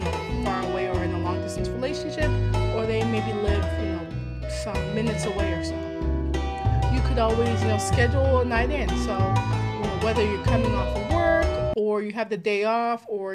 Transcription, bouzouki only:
0.05 0.12 B4 medium
0.13 0.47 A4 medium
0.46 0.60 G4 medium
0.62 0.92 F#4 medium
0.95 1.39 E4 medium
2.22 2.51 B4 medium
2.54 2.98 A4 medium
3.01 3.16 G4 medium
3.17 3.46 F#4 medium
3.48 3.54 E4 medium
3.55 3.62 D#4 medium
3.62 3.93 E4 medium
4.75 5.04 B4 medium
5.07 5.23 A4 medium
5.23 5.38 F#4 medium
5.39 6.30 E4 medium
6.34 6.83 G4 medium
6.82 6.97 B4 medium
6.97 7.27 A4 medium
7.30 7.45 G4 medium
7.46 7.61 F#4 medium
7.62 7.91 G4 medium
7.93 8.90 B4 medium
8.89 9.37 G4 medium
9.36 9.52 B4 loud
9.53 9.84 A4 loud
9.84 10.00 G4 medium
10.01 10.15 A4 loud
10.16 10.45 B4 loud
10.48 10.61 C5 loud
10.64 10.95 B4 medium
10.95 11.09 A4 medium
11.11 11.39 G4 medium
11.42 11.74 A4 medium

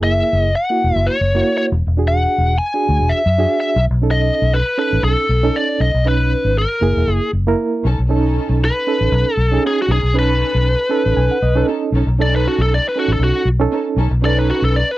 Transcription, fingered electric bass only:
0.00 0.21 F#1 medium
0.33 0.53 F#1 medium
0.84 0.93 E1 medium
0.96 1.06 F#1 medium
1.21 1.41 F#1 medium
1.72 1.83 E1 medium
1.87 2.25 E1 medium
2.38 2.57 E1 medium
2.89 2.97 D2 medium
3.00 3.11 E1 medium
3.26 3.45 F#2 loud
3.76 3.87 B1 loud
3.91 4.29 B1 medium
4.42 4.61 B1 medium
4.93 5.01 A1 medium
5.03 5.14 B1 medium
5.29 5.49 B1 loud
5.80 5.91 B1 medium
5.94 6.33 B1 medium
6.45 6.64 G#1 medium
6.82 6.93 F#1 medium
6.97 7.05 E1 medium
7.07 7.18 F#1 medium
7.33 7.53 F#1 medium
7.85 7.96 B1 loud
7.99 8.38 B1 medium
8.49 8.69 B1 medium
9.01 9.10 A1 medium
9.12 9.23 B1 medium
9.37 9.57 B1 loud
9.88 10.00 B1 medium
10.03 10.42 B1 medium
10.55 10.74 B1 medium
11.06 11.14 A1 medium
11.17 11.28 B1 medium
11.42 11.62 B1 loud
11.92 12.04 B1 loud
12.07 12.46 B1 medium
12.58 12.78 B1 medium
13.08 13.17 A1 medium
13.19 13.31 B1 medium
13.45 13.65 B1 loud
13.97 14.08 B1 loud
14.11 14.50 B1 medium
14.62 14.82 B1 medium

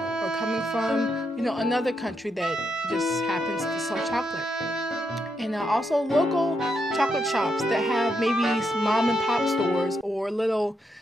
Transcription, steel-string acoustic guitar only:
0.00 2.37 E4 medium
0.07 0.53 A2 medium
0.58 1.03 E3 medium
0.88 1.38 C#4 medium
1.09 1.54 E3 medium
1.39 2.06 C#4 medium
1.58 2.04 E3 medium
1.58 2.06 A4 medium
2.07 2.53 E2 medium
2.58 3.04 E3 medium
2.90 4.94 E4 medium
3.10 3.55 B2 medium
3.40 3.59 D4 medium
3.60 4.05 E3 medium
3.60 4.07 D4 medium
4.09 4.55 E2 medium
4.60 5.05 E3 medium
4.91 5.38 D4 medium
5.09 5.55 B2 medium
5.39 6.07 D4 soft
5.60 6.05 E3 medium
5.60 6.07 G#4 medium
6.09 6.55 A2 medium
6.09 6.59 E3 medium
6.09 7.38 C#4 medium
6.09 6.90 G4 medium
6.09 8.08 A4 medium
6.59 7.05 E3 medium
6.90 7.59 G4 soft
7.09 7.55 E3 medium
7.40 8.07 C#4 soft
7.60 8.05 E3 medium
7.60 8.07 G4 medium
8.09 8.55 A2 medium
8.59 9.05 E3 medium
8.90 9.58 G4 medium
9.08 9.54 E3 medium
9.38 10.01 C#4 medium
9.58 10.01 E3 medium
9.58 10.01 G4 medium

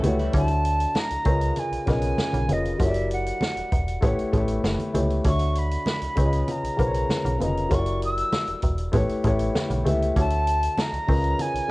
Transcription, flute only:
0.38 1.00 A5 loud
0.99 1.61 A#5 loud
1.59 1.89 G#5 medium
1.91 2.54 G#5 loud
2.52 2.83 D#5 medium
2.82 3.11 E5 medium
3.13 4.30 F#5 medium
5.28 5.60 C#6 medium
5.58 6.52 B5 medium
6.51 7.41 A#5 medium
7.43 7.75 A#5 medium
7.74 8.03 C#6 medium
8.05 8.60 E6 loud
10.19 10.82 A5 loud
10.80 11.43 A#5 loud
11.41 11.71 G#5 loud

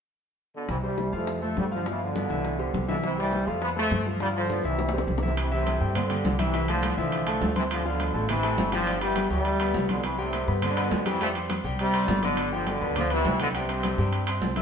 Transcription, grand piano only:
0.83 1.07 G3 medium
0.83 1.08 G4 medium
0.83 1.08 C5 medium
1.12 1.36 F3 medium
1.12 1.37 F4 medium
1.12 1.37 F5 medium
1.42 1.66 A3 medium
1.42 1.66 A4 medium
1.42 1.66 C5 medium
1.71 1.83 F3 medium
1.71 1.84 F4 medium
1.71 1.84 F5 medium
1.86 2.10 F3 medium
1.86 2.10 F4 medium
1.86 2.10 F5 medium
2.15 2.27 B3 medium
2.15 2.27 B4 medium
2.15 2.28 D5 medium
2.30 2.54 E3 medium
2.30 2.54 E4 medium
2.30 2.54 E5 medium
2.59 2.83 G3 medium
2.59 2.83 G4 medium
2.59 2.83 C5 medium
2.88 3.12 E3 medium
2.88 3.13 E4 medium
2.88 3.13 E5 medium
3.18 3.42 G3 medium
3.18 3.42 G4 medium
3.18 3.42 C5 medium
3.47 3.71 F3 medium
3.47 3.71 F4 medium
3.47 3.71 F5 medium
3.76 4.00 A3 medium
3.76 4.00 A4 medium
3.76 4.00 C5 medium
4.06 4.17 F3 medium
4.06 4.18 F4 medium
4.06 4.18 F5 medium
4.20 4.44 F3 medium
4.20 4.44 F4 medium
4.20 4.45 F5 medium
4.49 4.61 B3 medium
4.49 4.62 B4 medium
4.49 4.62 D5 medium
4.64 4.88 E3 medium
4.64 4.88 E4 medium
4.64 4.89 E5 medium
4.93 5.17 G3 medium
4.93 5.17 G4 medium
4.93 5.17 C5 medium
5.22 5.34 E3 medium
5.22 5.34 E4 medium
5.22 5.35 E5 medium
5.51 5.75 E3 medium
5.51 5.75 E4 medium
5.51 5.76 E5 medium
5.81 5.93 G3 medium
5.81 5.93 G4 medium
5.81 5.93 G5 medium
5.95 6.07 C4 medium
5.95 6.07 C5 medium
5.95 6.08 C6 medium
6.10 6.34 G3 medium
6.10 6.34 G4 medium
6.10 6.34 G5 medium
6.39 6.51 E3 medium
6.39 6.51 E4 medium
6.39 6.51 E5 medium
6.54 6.66 E3 medium
6.54 6.66 E4 medium
6.54 6.66 E5 medium
6.68 6.92 A3 medium
6.68 6.92 A4 medium
6.68 6.93 A5 medium
6.97 7.21 E3 medium
6.97 7.21 E4 medium
6.97 7.22 E5 medium
7.26 7.50 A3 medium
7.26 7.51 A4 medium
7.26 7.51 A5 medium
7.56 7.80 C4 medium
7.56 7.80 C5 medium
7.56 7.80 C6 medium
7.85 8.09 F3 medium
7.85 8.09 F4 medium
7.85 8.09 F5 medium
8.14 8.26 A3 medium
8.14 8.26 A4 medium
8.14 8.26 A5 medium
8.29 8.41 C4 medium
8.29 8.41 C5 medium
8.29 8.41 C6 medium
8.43 8.67 A3 medium
8.43 8.67 A4 medium
8.43 8.67 A5 medium
8.72 8.84 G3 medium
8.72 8.84 G4 medium
8.72 8.85 G5 medium
8.87 8.99 G3 medium
8.87 8.99 G4 medium
8.87 8.99 G5 medium
9.02 9.26 B3 medium
9.02 9.26 B4 medium
9.02 9.26 B5 medium
9.30 9.54 G3 medium
9.30 9.55 G4 medium
9.30 9.55 G5 medium
9.60 9.84 B3 medium
9.60 9.84 B4 medium
9.60 9.84 B5 medium
9.89 10.13 C4 medium
9.89 10.13 C5 medium
9.89 10.14 C6 medium
10.18 10.42 G3 medium
10.18 10.42 G4 medium
10.18 10.42 G5 medium
10.48 10.60 B3 medium
10.48 10.60 B4 medium
10.48 10.60 B5 medium
10.62 10.74 C4 medium
10.62 10.74 C5 medium
10.62 10.75 C6 medium
10.77 11.01 B3 medium
10.77 11.01 B4 medium
10.77 11.01 B5 medium
11.06 11.18 G3 medium
11.06 11.18 G4 medium
11.06 11.18 G5 medium
11.20 11.32 G3 medium
11.20 11.33 G4 medium
11.20 11.33 G5 medium
11.35 11.59 C4 medium
11.35 11.59 C5 medium
11.35 11.59 C6 medium
11.64 11.88 G3 medium
11.64 11.88 G4 medium
11.64 11.89 G5 medium
11.94 12.18 C4 medium
11.94 12.18 C5 medium
11.94 12.18 C6 medium
12.23 12.47 D4 medium
12.23 12.47 D5 medium
12.23 12.47 D6 medium
12.52 12.76 G3 medium
12.52 12.76 G4 medium
12.52 12.76 G5 medium
12.82 12.93 B3 medium
12.82 12.94 B4 medium
12.82 12.94 B5 medium
12.96 13.08 D4 medium
12.96 13.08 D5 medium
12.96 13.08 D6 medium
13.11 13.34 B3 medium
13.11 13.35 B4 medium
13.11 13.35 B5 medium
13.39 13.52 G3 medium
13.39 13.52 G4 medium
13.39 13.52 G5 medium
13.54 13.66 G3 medium
13.54 13.66 G4 medium
13.54 13.67 G5 medium
13.69 13.93 C4 medium
13.69 13.93 C5 medium
13.69 13.93 C6 medium
13.98 14.22 G3 medium
13.98 14.22 G4 medium
13.98 14.23 G5 medium
14.28 14.51 C4 medium
14.28 14.52 C5 medium
14.28 14.52 C6 medium
14.57 14.62 E4 medium
14.57 14.62 E5 medium
14.57 14.62 E6 medium

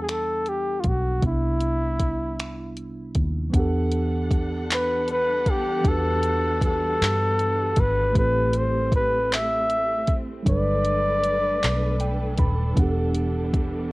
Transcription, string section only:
3.53 8.11 E3 medium
3.53 10.42 G3 medium
3.53 8.11 B3 medium
3.53 8.11 D4 medium
3.53 8.11 A4 medium
3.53 8.11 F#5 medium
8.16 10.44 A3 medium
8.16 10.44 C4 medium
10.46 12.74 A3 medium
10.46 13.92 D4 medium
10.46 13.92 A4 medium
10.46 12.75 B4 medium
12.78 13.92 E3 medium
12.78 13.92 G3 medium
12.78 13.92 B3 medium

